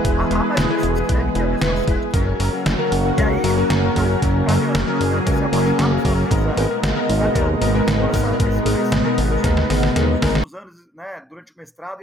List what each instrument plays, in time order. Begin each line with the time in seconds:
Already playing: analog synth pad E3 G#3 B3 G#4
0.05 analog synth bass E1, electric grand piano G#3 E4 B4, kick, closed hi-hat
0.31 analog synth bass E1, electric grand piano G#3 E4 B4, closed hi-hat
0.44 electric grand piano G#3 E4 B4
0.57 analog synth bass E1, snare, closed hi-hat
0.70 electric grand piano G#3 E4 B4
0.83 analog synth bass E1, closed hi-hat
0.96 electric grand piano G#3 E4 B4
1.09 analog synth bass B1, electric grand piano G#3 E4 B4, kick, closed hi-hat
1.35 analog synth bass E1, electric grand piano G#3 E4 B4, closed hi-hat
1.61 analog synth bass E1, electric grand piano G#3 E4 B4, snare, closed hi-hat
1.87 analog synth bass E1, electric grand piano G#3 E4 B4, kick, closed hi-hat
2.13 analog synth bass F#1, analog synth pad C#3 F#3 A#3 F#4, electric grand piano F#3 C#4 A#4, kick, closed hi-hat
2.39 analog synth bass F#1, electric grand piano F#3 C#4 A#4, open hi-hat
2.53 electric grand piano F#3 C#4 A#4
2.66 analog synth bass F#1, snare, closed hi-hat
2.79 electric grand piano F#3 C#4 A#4
2.92 analog synth bass F#1, open hi-hat
3.05 electric grand piano F#3 C#4 A#4
3.18 analog synth bass C#2, electric grand piano F#3 C#4 A#4, kick, closed hi-hat
3.44 analog synth bass F#1, electric grand piano F#3 C#4 A#4, open hi-hat
3.57 electric grand piano F#3 C#4 A#4
3.70 analog synth bass F#1, snare, closed hi-hat
3.83 electric grand piano F#3 C#4 A#4
3.96 analog synth bass F#1, electric grand piano F#3 C#4 A#4, kick, open hi-hat
4.22 analog synth bass F#1, electric grand piano F#3 C#4 A#4, analog synth pad G#4, kick, closed hi-hat
4.48 analog synth bass F#1, electric grand piano F#3 C#4 A#4, open hi-hat
4.61 electric grand piano F#3 C#4 A#4
4.74 analog synth bass F#1, snare, closed hi-hat
4.87 electric grand piano F#3 C#4 A#4
5.00 analog synth bass F#1, open hi-hat
5.13 electric grand piano F#3 C#4 A#4
5.26 analog synth bass C#2, electric grand piano F#3 C#4 A#4, kick, closed hi-hat
5.53 analog synth bass F#1, electric grand piano F#3 C#4 A#4, open hi-hat
5.66 electric grand piano F#3 C#4 A#4
5.79 analog synth bass F#1, snare, closed hi-hat
5.92 electric grand piano F#3 C#4 A#4
6.05 analog synth bass F#1, electric grand piano F#3 C#4 A#4, kick, open hi-hat
6.31 analog synth bass G#1, analog synth pad B2 G#3 D#4, electric grand piano G#3 B3 A#4, kick, closed hi-hat
6.57 analog synth bass G#1, electric grand piano G#3 B3 A#4, open hi-hat
6.70 electric grand piano G#3 B3 A#4
6.83 analog synth bass G#1, snare, closed hi-hat
6.96 electric grand piano G#3 B3 A#4
7.09 analog synth bass G#1, open hi-hat
7.22 electric grand piano G#3 B3 A#4
7.35 analog synth bass D#2, electric grand piano G#3 B3 A#4, kick, closed hi-hat
7.61 analog synth bass G#1, electric grand piano G#3 B3 A#4, open hi-hat
7.75 electric grand piano G#3 B3 A#4
7.87 analog synth bass G#1, snare, closed hi-hat
8.01 electric grand piano G#3 B3 A#4
8.14 analog synth bass G#1, electric grand piano G#3 B3 A#4, kick, open hi-hat
8.40 analog synth bass G#1, electric grand piano G#3 B3 A#4, analog synth pad B3, kick, closed hi-hat
8.66 analog synth bass G#1, electric grand piano G#3 B3 A#4, open hi-hat
8.79 electric grand piano G#3 B3 A#4
8.92 analog synth bass G#1, snare, closed hi-hat
9.05 electric grand piano G#3 B3 A#4
9.18 analog synth bass G#1, open hi-hat
9.31 electric grand piano G#3 B3 A#4
9.44 analog synth bass D#2, electric grand piano G#3 B3 A#4, kick, snare, closed hi-hat
9.57 snare
9.70 analog synth bass G#1, electric grand piano G#3 B3 A#4, snare, open hi-hat
9.83 snare
9.96 analog synth bass D#2, electric grand piano G#3 B3 A#4, snare, closed hi-hat
10.22 analog synth bass G#1, electric grand piano G#3 B3 A#4, kick, snare, open hi-hat
10.35 snare